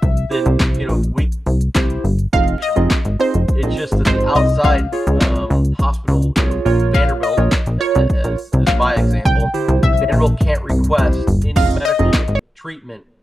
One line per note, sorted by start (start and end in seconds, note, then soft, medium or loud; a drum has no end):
0.00 0.25 C2 loud
0.00 0.85 E5 loud
0.00 kick loud
0.00 shaker medium
0.17 closed hi-hat soft
0.17 shaker soft
0.31 0.89 E4 medium
0.31 0.89 G4 medium
0.31 0.89 C5 medium
0.31 open hi-hat medium
0.31 shaker medium
0.46 0.57 C2 loud
0.46 closed hi-hat medium
0.46 shaker medium
0.59 0.83 C2 loud
0.59 kick loud
0.59 snare medium
0.59 clap loud
0.59 shaker medium
0.74 closed hi-hat medium
0.74 shaker medium
0.89 1.12 A#1 medium
0.89 open hi-hat medium
0.89 shaker soft
1.03 closed hi-hat medium
1.03 shaker medium
1.18 kick loud
1.18 shaker medium
1.32 closed hi-hat medium
1.32 shaker medium
1.46 1.70 C2 medium
1.46 open hi-hat medium
1.46 shaker medium
1.61 closed hi-hat medium
1.61 shaker medium
1.75 1.98 C2 medium
1.75 2.04 E4 medium
1.75 2.04 G4 medium
1.75 2.04 C5 loud
1.75 kick loud
1.75 snare medium
1.75 clap loud
1.75 shaker medium
1.90 closed hi-hat soft
1.90 shaker soft
2.04 2.27 G1 medium
2.04 open hi-hat medium
2.04 shaker medium
2.19 closed hi-hat medium
2.19 shaker medium
2.33 2.56 F1 loud
2.33 2.55 C4 medium
2.33 2.55 D#4 medium
2.33 2.55 F4 medium
2.33 2.55 G#4 medium
2.33 2.55 D#5 loud
2.33 2.63 F5 loud
2.33 kick loud
2.33 shaker medium
2.48 closed hi-hat soft
2.48 shaker soft
2.62 3.22 D#5 loud
2.62 open hi-hat medium
2.62 shaker medium
2.76 2.88 F1 medium
2.76 2.98 C4 medium
2.76 2.98 D#4 medium
2.76 2.98 F4 medium
2.76 2.98 G#4 medium
2.76 2.98 D#5 medium
2.76 closed hi-hat medium
2.76 shaker medium
2.90 kick loud
2.90 snare medium
2.90 clap loud
2.90 shaker medium
3.05 3.17 G#1 medium
3.05 closed hi-hat medium
3.05 shaker medium
3.19 3.41 C4 medium
3.19 3.41 D#4 medium
3.19 3.41 F4 medium
3.19 3.41 G#4 medium
3.19 4.06 C5 loud
3.19 3.41 D#5 medium
3.19 open hi-hat medium
3.19 shaker medium
3.34 3.46 F1 medium
3.34 closed hi-hat medium
3.34 shaker medium
3.48 kick loud
3.48 shaker medium
3.63 3.75 A#1 medium
3.63 3.77 C4 medium
3.63 3.77 D#4 medium
3.63 3.77 F4 medium
3.63 3.78 G#4 medium
3.63 3.78 D#5 medium
3.63 closed hi-hat medium
3.63 shaker medium
3.77 open hi-hat medium
3.77 shaker medium
3.91 4.03 G#1 medium
3.91 3.99 G#4 medium
3.91 3.99 F5 medium
3.91 closed hi-hat medium
3.91 shaker medium
4.05 4.29 G#1 loud
4.05 4.50 C4 medium
4.05 4.50 D#4 medium
4.05 4.50 F4 medium
4.05 4.50 G#4 medium
4.05 4.36 C5 medium
4.05 4.50 D#5 medium
4.05 kick loud
4.05 snare medium
4.05 clap loud
4.05 shaker medium
4.20 closed hi-hat soft
4.20 shaker soft
4.35 4.58 C2 medium
4.35 4.65 D#5 medium
4.35 open hi-hat medium
4.35 shaker medium
4.49 closed hi-hat medium
4.49 shaker medium
4.64 4.87 C#2 loud
4.64 6.62 F5 loud
4.64 kick loud
4.64 shaker medium
4.78 closed hi-hat medium
4.78 shaker medium
4.92 5.50 F4 medium
4.92 5.51 G#4 medium
4.92 5.51 C#5 medium
4.92 open hi-hat medium
4.92 shaker medium
5.07 5.19 C#2 loud
5.07 closed hi-hat medium
5.07 shaker medium
5.21 5.44 C2 loud
5.21 kick loud
5.21 snare medium
5.21 clap loud
5.21 shaker medium
5.36 closed hi-hat medium
5.36 shaker medium
5.50 5.73 C#2 loud
5.50 open hi-hat medium
5.50 shaker medium
5.65 closed hi-hat medium
5.65 shaker medium
5.79 kick loud
5.79 shaker medium
5.94 closed hi-hat medium
5.94 shaker medium
6.08 6.31 C#2 loud
6.08 open hi-hat medium
6.08 shaker medium
6.22 closed hi-hat medium
6.22 shaker medium
6.36 6.60 C2 loud
6.36 6.64 F4 medium
6.36 6.66 G#4 medium
6.36 6.64 C#5 loud
6.36 kick loud
6.36 snare medium
6.36 clap loud
6.36 shaker medium
6.51 closed hi-hat soft
6.51 shaker soft
6.65 7.12 A#1 loud
6.65 7.23 F4 loud
6.65 7.23 A#4 medium
6.65 7.23 C#5 loud
6.65 open hi-hat medium
6.65 shaker medium
6.80 closed hi-hat medium
6.80 shaker medium
6.94 7.21 F5 loud
6.94 kick loud
6.94 shaker medium
7.09 closed hi-hat soft
7.09 shaker soft
7.23 7.83 D#5 medium
7.23 open hi-hat medium
7.23 shaker medium
7.37 7.49 A#1 loud
7.37 7.59 F4 medium
7.37 7.59 A#4 medium
7.37 7.59 C#5 medium
7.37 closed hi-hat medium
7.37 shaker medium
7.51 kick loud
7.51 snare medium
7.51 clap loud
7.51 shaker medium
7.66 7.78 A#1 medium
7.66 closed hi-hat medium
7.66 shaker medium
7.80 8.03 F4 medium
7.80 8.03 A#4 medium
7.80 8.63 C#5 loud
7.80 8.03 C#5 medium
7.80 open hi-hat medium
7.80 shaker medium
7.95 8.07 C2 loud
7.95 closed hi-hat medium
7.95 shaker medium
8.10 kick loud
8.10 shaker medium
8.24 8.36 A#1 medium
8.24 8.39 F4 medium
8.24 8.39 A#4 medium
8.24 8.39 C#5 medium
8.24 closed hi-hat medium
8.24 shaker medium
8.38 open hi-hat medium
8.38 shaker medium
8.52 8.65 C2 loud
8.52 8.60 A#4 medium
8.52 8.60 C#5 medium
8.52 closed hi-hat medium
8.52 shaker medium
8.67 8.91 A#1 medium
8.67 9.11 F4 medium
8.67 9.11 A#4 medium
8.67 9.11 C#5 medium
8.67 9.27 F5 loud
8.67 kick loud
8.67 snare medium
8.67 clap loud
8.67 shaker medium
8.82 closed hi-hat soft
8.82 shaker soft
8.96 9.19 A#1 loud
8.96 open hi-hat medium
8.96 shaker medium
9.11 closed hi-hat medium
9.11 shaker medium
9.25 9.48 C2 loud
9.25 9.79 G5 loud
9.25 kick loud
9.25 high tom medium
9.25 shaker medium
9.40 closed hi-hat soft
9.40 shaker medium
9.54 10.12 E4 medium
9.54 10.12 G4 medium
9.54 10.12 C5 medium
9.54 open hi-hat medium
9.54 high tom medium
9.54 shaker medium
9.68 9.80 C2 loud
9.68 closed hi-hat medium
9.68 high tom medium
9.68 shaker medium
9.83 10.06 C2 loud
9.83 10.37 E5 medium
9.83 kick loud
9.83 mid tom medium
9.83 shaker medium
9.97 closed hi-hat medium
9.97 shaker medium
10.12 10.35 A#1 loud
10.12 open hi-hat medium
10.12 mid tom medium
10.12 shaker soft
10.26 closed hi-hat medium
10.26 mid tom medium
10.26 shaker medium
10.41 kick loud
10.41 mid tom medium
10.41 shaker medium
10.55 closed hi-hat medium
10.55 shaker medium
10.69 10.93 C2 medium
10.69 mid tom medium
10.69 open hi-hat medium
10.69 shaker medium
10.84 closed hi-hat medium
10.84 mid tom medium
10.84 shaker medium
10.98 11.21 C2 medium
10.98 11.27 E4 medium
10.98 11.27 G4 medium
10.98 11.27 C5 loud
10.98 kick loud
10.98 floor tom loud
10.98 shaker medium
11.13 closed hi-hat soft
11.13 shaker soft
11.27 11.50 G1 loud
11.27 floor tom loud
11.27 open hi-hat medium
11.27 shaker medium
11.41 closed hi-hat medium
11.41 floor tom loud
11.41 shaker medium
11.56 11.79 F1 loud
11.56 11.78 C4 medium
11.56 11.78 D#4 medium
11.56 11.78 F4 medium
11.56 11.78 G#4 medium
11.56 11.78 D#5 loud
11.56 11.70 F5 loud
11.56 kick loud
11.56 crash loud
11.56 shaker medium
11.71 closed hi-hat soft
11.71 shaker soft
11.85 12.37 D#5 loud
11.85 open hi-hat medium
11.85 shaker medium
11.99 12.11 F1 medium
11.99 12.21 C4 medium
11.99 12.21 D#4 medium
11.99 12.21 F4 medium
11.99 12.21 G#4 medium
11.99 12.21 D#5 medium
11.99 closed hi-hat medium
11.99 shaker medium
12.13 kick loud
12.13 snare medium
12.13 clap loud
12.13 shaker medium
12.28 12.39 G#1 medium
12.28 closed hi-hat medium
12.28 shaker medium
12.35 12.39 C#5 medium